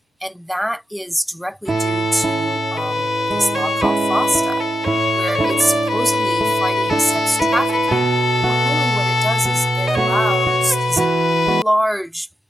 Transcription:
1.68 nylon-string guitar A2 E4, fiddle A4
2.24 nylon-string guitar C#4 E4
2.77 fiddle B4
3.30 nylon-string guitar G#3
3.55 fiddle C#5
3.81 nylon-string guitar G#3 C#4 E4, fiddle B4
4.35 nylon-string guitar E4
4.60 fiddle A4
4.84 nylon-string guitar A2 E4, fiddle C#5
5.28 fiddle D5
5.35 nylon-string guitar A3, fiddle C#5
5.39 nylon-string guitar D4 E4
5.44 fiddle B4
5.50 fiddle C#5
5.60 fiddle D5
5.88 fiddle B4
6.41 nylon-string guitar A3
6.90 nylon-string guitar A3 D4 E4, fiddle A4
7.39 nylon-string guitar E4, fiddle B4
7.52 fiddle C#5
7.58 fiddle B4
7.69 fiddle A4 B4
7.89 nylon-string guitar B2 F#4, fiddle A4
8.42 nylon-string guitar A3 B3 F#4
9.45 nylon-string guitar B3
9.87 fiddle D#5
9.95 nylon-string guitar A3 B3 F#4, fiddle C#5
10.47 nylon-string guitar F#4
10.73 fiddle B4
10.96 nylon-string guitar E3 F#4, fiddle B4
11.47 nylon-string guitar G#3 B3 F#4

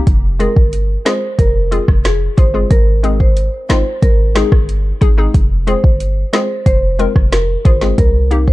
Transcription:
0.07 808-style bass F1, kick, closed hi-hat
0.39 synth pluck G#3 C4 F4 G#4, marimba A#4, closed hi-hat
0.56 808-style bass G1, kick
0.73 closed hi-hat
1.05 synth pluck G#3 C4 F4 G#4, marimba C5, cross-stick, snare, closed hi-hat
1.39 808-style bass F1, marimba A#4, kick, closed hi-hat
1.71 synth pluck G#3 C4 F4 G#4, closed hi-hat
1.88 808-style bass F1, kick, cross-stick
2.05 marimba G#4, cross-stick, snare, closed hi-hat
2.37 808-style bass G1, synth pluck F4 G#4, marimba C5, kick, closed hi-hat
2.54 synth pluck G#3 C4 F4 G#4
2.70 808-style bass G#1, marimba A#4, kick, closed hi-hat
3.03 synth pluck G#3 C4 D#4 G#4, closed hi-hat
3.20 marimba C5, kick
3.37 closed hi-hat
3.69 808-style bass G#1, synth pluck G#3 C4 D#4 F4, marimba C5, cross-stick, snare, closed hi-hat
4.02 808-style bass G#1, marimba A#4, kick, closed hi-hat
4.35 synth pluck G#3 C4 D#4 G#4, marimba G#4, cross-stick, snare, closed hi-hat
4.52 808-style bass G1, kick, cross-stick
4.69 closed hi-hat
5.01 808-style bass G#1, synth pluck D#4 G#4, kick, closed hi-hat
5.18 synth pluck G#3 C4 D#4 G#4
5.34 808-style bass F1, kick, closed hi-hat
5.67 synth pluck G#3 C4 F4 G#4, marimba C5, closed hi-hat
5.84 808-style bass G1, kick
6.00 closed hi-hat
6.33 synth pluck G#3 C4 F4 G#4, marimba C5, cross-stick, snare, closed hi-hat
6.66 808-style bass F1, marimba C5, kick, closed hi-hat
6.99 synth pluck G#3 C4 F4 A#4, closed hi-hat
7.16 808-style bass F1, kick, cross-stick
7.32 marimba A#4, cross-stick, snare, closed hi-hat
7.65 808-style bass G1, synth pluck F4 G#4, marimba C5, kick, closed hi-hat
7.81 synth pluck G#3 C4 F4 G#4, snare
7.98 808-style bass C2, marimba A#4, kick, closed hi-hat
8.31 synth pluck A#3 C4 D#4 G4, closed hi-hat
8.48 marimba C5, kick

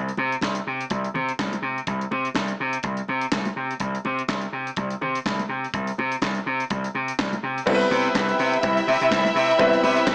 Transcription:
Already playing: slap bass C2
0.08 closed hi-hat
0.17 slap bass C3, muted conga
0.32 closed hi-hat
0.41 slap bass C2, kick, snare, clap, high conga
0.55 closed hi-hat
0.67 slap bass C3
0.80 closed hi-hat
0.90 slap bass C2, kick, closed hi-hat, muted conga
1.04 closed hi-hat
1.14 slap bass C3, muted conga, low conga
1.28 closed hi-hat
1.39 slap bass C2, kick, snare, clap, high conga
1.52 closed hi-hat, high conga
1.62 slap bass C3
1.78 closed hi-hat
1.87 slap bass C2, kick, closed hi-hat
2.01 closed hi-hat
2.11 slap bass C3, muted conga
2.25 closed hi-hat
2.35 slap bass C2, kick, snare, clap, high conga
2.48 closed hi-hat
2.60 slap bass C3
2.73 closed hi-hat
2.83 slap bass C2, kick, closed hi-hat, muted conga
2.97 closed hi-hat
3.08 slap bass C3, muted conga
3.21 closed hi-hat
3.32 slap bass C2, kick, snare, clap, high conga
3.45 closed hi-hat, high conga
3.56 slap bass C3
3.70 closed hi-hat
3.79 slap bass C2, kick, closed hi-hat
3.95 closed hi-hat
4.05 slap bass C3, muted conga
4.18 closed hi-hat
4.28 slap bass C2, kick, snare, clap, high conga
4.41 closed hi-hat
4.53 slap bass C3
4.67 closed hi-hat
4.76 slap bass C2, kick, closed hi-hat, muted conga
4.90 closed hi-hat
5.01 slap bass C3, low conga
5.15 closed hi-hat
5.26 slap bass C2, kick, snare, clap, high conga
5.39 closed hi-hat, high conga
5.49 slap bass C3
5.64 closed hi-hat
5.74 slap bass C2, kick, closed hi-hat
5.87 closed hi-hat
5.98 slap bass C3, muted conga
6.11 closed hi-hat
6.22 slap bass C2, kick, snare, clap, high conga
6.34 closed hi-hat
6.46 slap bass C3
6.60 closed hi-hat
6.70 slap bass C2, kick, closed hi-hat, muted conga
6.84 closed hi-hat
6.95 slap bass C3, muted conga
7.08 closed hi-hat
7.19 slap bass C2, kick, snare, clap, high conga
7.33 closed hi-hat, high conga
7.43 slap bass C3
7.58 closed hi-hat
7.66 slap bass C2, grand piano G3 B3 C4 E4 A4, string section E4 E5 G5 B5 E6, kick, crash, cowbell
7.75 grand piano B4
7.81 closed hi-hat
7.91 slap bass C3, open hi-hat, muted conga
8.05 closed hi-hat
8.15 slap bass C2, kick, snare, clap, cowbell, high conga
8.28 closed hi-hat
8.39 slap bass C3, open hi-hat
8.53 closed hi-hat
8.63 slap bass C2, kick, closed hi-hat, cowbell, muted conga
8.77 closed hi-hat
8.87 slap bass C3, open hi-hat, muted conga
9.01 slap bass C3, closed hi-hat
9.11 slap bass C2, kick, snare, clap, cowbell, high conga
9.25 closed hi-hat, high conga
9.35 slap bass C3, open hi-hat
9.51 closed hi-hat
9.58 slap bass C2, grand piano G3 B3 C4 E4 B4, kick, closed hi-hat, cowbell
9.73 closed hi-hat
9.83 slap bass C3, open hi-hat, muted conga
9.96 closed hi-hat
10.07 slap bass C2, kick, snare, clap, cowbell, high conga

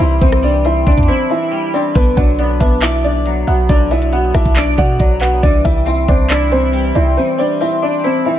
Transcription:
Already playing: clean electric guitar E3 G3 D4 E4
0.00 808-style bass C2, clean electric guitar C4, grand piano E4 E5
0.21 808-style bass C2, clean electric guitar E3, grand piano C4 C5, kick, closed hi-hat
0.32 cross-stick
0.43 clean electric guitar G3, grand piano D4 D5, open hi-hat
0.65 clean electric guitar C4, grand piano E4 E5, closed hi-hat
0.87 808-style bass C2, clean electric guitar D4, grand piano D4 D5, kick, closed hi-hat
0.92 closed hi-hat
0.98 808-style bass E2, kick, closed hi-hat
1.03 closed hi-hat
1.08 grand piano C4 C5, clean electric guitar E4
1.30 clean electric guitar E3, grand piano E4 E5
1.51 clean electric guitar G3
1.74 clean electric guitar C4, grand piano D4 D5
1.95 808-style bass B1, clean electric guitar D3, grand piano B3 B4, kick, closed hi-hat
2.17 808-style bass B1, clean electric guitar F#3, grand piano D4 D5, synth pluck F#5, kick, closed hi-hat
2.39 clean electric guitar B3, grand piano D4 D5, closed hi-hat
2.60 808-style bass B1, grand piano B3 B4, clean electric guitar D4, synth pluck E5, kick, closed hi-hat
2.82 grand piano E4 E5, clean electric guitar D5, clap, closed hi-hat
3.04 clean electric guitar D3, grand piano D4 D5, synth pluck D5, closed hi-hat
3.26 clean electric guitar F#3, closed hi-hat
3.47 808-style bass B1, clean electric guitar B3, grand piano F#4 F#5, synth pluck E5, closed hi-hat
3.69 808-style bass B1, clean electric guitar D3, grand piano D4 D5, kick, closed hi-hat
3.91 clean electric guitar F#3, grand piano E4 E5, synth pluck D5, closed hi-hat, open hi-hat
4.02 closed hi-hat
4.13 clean electric guitar B3, grand piano F#4 F#5, closed hi-hat
4.34 808-style bass A1, clean electric guitar D4, grand piano E4 E5, synth pluck E5, kick, cross-stick, closed hi-hat
4.45 808-style bass B1, kick
4.56 grand piano D4 D5, clean electric guitar D5, clap, closed hi-hat
4.78 808-style bass B2, clean electric guitar D3, grand piano F#4 F#5, synth pluck D5, kick, closed hi-hat
4.99 808-style bass B1, clean electric guitar F#3, synth pluck D5, kick, closed hi-hat
5.21 clean electric guitar B3, grand piano F#4 F#5, synth pluck B4, clap
5.43 808-style bass C2, clean electric guitar E3, grand piano D4 D5, kick, closed hi-hat
5.65 808-style bass C2, clean electric guitar G3, grand piano E4 E5, synth pluck E5, kick, closed hi-hat
5.86 clean electric guitar C4, grand piano E4 E5, closed hi-hat
6.08 808-style bass C2, grand piano C4 C5, clean electric guitar D4, synth pluck D5, kick, closed hi-hat
6.30 grand piano D4 D5, clean electric guitar E4, clap, closed hi-hat
6.52 clean electric guitar E3, grand piano C4 C5, synth pluck C5, closed hi-hat
6.73 clean electric guitar G3, closed hi-hat
6.95 808-style bass C2, clean electric guitar C4, grand piano E4 E5, synth pluck D5, closed hi-hat
7.17 clean electric guitar E3, grand piano C4 C5
7.38 clean electric guitar G3, grand piano D4 D5, synth pluck C5
7.61 clean electric guitar C4, grand piano E4 E5
7.82 clean electric guitar D4, grand piano D4 D5, synth pluck D5
8.04 grand piano C4 C5, clean electric guitar E4
8.25 clean electric guitar E3, grand piano E4 E5

